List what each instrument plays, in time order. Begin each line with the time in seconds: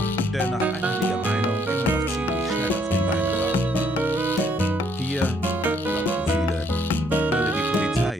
Already playing: double bass A1, upright piano G3 G4
0.00 upright piano A4
0.17 double bass G#1, high bongo, low bongo, high conga, short guiro
0.39 upright piano F#3 F#4 F#5, short guiro
0.60 upright piano F#3 F#4 F#5, tenor saxophone F#3, alto saxophone D#4, high bongo, high conga, long guiro
0.82 tenor saxophone A#3, alto saxophone F#4, high conga
1.02 upright piano F#3 F#4 F#5, high bongo, high conga, short guiro
1.23 double bass G#2, tenor saxophone B3, alto saxophone G#4, high conga, short guiro
1.44 upright piano B3 B4 D#5, high bongo, high conga, long guiro
1.65 tenor saxophone C#4, alto saxophone A#4, high conga
1.86 double bass C#2, upright piano B3 B4 D#5, tenor saxophone D#4, alto saxophone A#4, high bongo, low bongo, high conga, short guiro
2.07 tenor saxophone B3, alto saxophone G#4, short guiro
2.28 upright piano E3 E4 E5, high bongo, high conga, long guiro
2.49 upright piano G#3 G#4 B4, tenor saxophone D#4, alto saxophone B4, high bongo, high conga
2.70 tenor saxophone E4, alto saxophone C#5, high bongo, high conga, short guiro
2.90 double bass F#2, upright piano E3 E4 E5, high bongo, short guiro
3.12 high bongo, high conga, long guiro
3.32 upright piano A#3 A#4 C#5, high bongo, high conga
3.53 double bass B1, high bongo, low bongo, high conga, short guiro
3.74 upright piano D#3 D#4 D#5, tenor saxophone E4, alto saxophone C#5, high conga, short guiro
3.95 upright piano D#3 D#4 D#5, tenor saxophone C#4, alto saxophone A#4, high bongo, high conga, long guiro
4.16 tenor saxophone D#4, alto saxophone B4, high conga
4.37 upright piano D#3 D#4 D#5, tenor saxophone F#4, alto saxophone C#5, high bongo, high conga, short guiro
4.58 double bass F#2, tenor saxophone D#4, alto saxophone B4, high conga, short guiro
4.80 upright piano F#3 F#4 G#4, high bongo, high conga, long guiro
5.01 high conga
5.22 double bass F2, upright piano G#3 F#4 G#4, high bongo, low bongo, high conga, short guiro
5.43 tenor saxophone F4, alto saxophone C#5, high conga, short guiro
5.64 upright piano D#3 D#4 D#5, tenor saxophone D#4, alto saxophone A#4, high bongo, high conga, long guiro
5.85 upright piano G#3 G#4 B4, tenor saxophone D#4, alto saxophone B4, high bongo, high conga
6.06 tenor saxophone F4, alto saxophone C#5, high bongo, high conga, short guiro
6.26 double bass E2, upright piano E3 E4 E5, tenor saxophone D#4, alto saxophone B4, high bongo, short guiro
6.48 high bongo, high conga, long guiro
6.69 double bass E2, upright piano G#3 G#4 B4, high bongo, high conga
6.90 double bass D#2, high bongo, low bongo, high conga, short guiro
7.11 upright piano D#3 D#4 D#5, tenor saxophone C#4, alto saxophone A#4, high conga, short guiro
7.32 upright piano D#3 D#4 D#5, tenor saxophone A#3, alto saxophone F#4, high bongo, high conga, long guiro
7.53 tenor saxophone C#4, alto saxophone G#4, high conga
7.74 upright piano D#3 D#4 D#5, high bongo, high conga, short guiro
7.95 double bass A#1, tenor saxophone G#3, alto saxophone F4, high conga, short guiro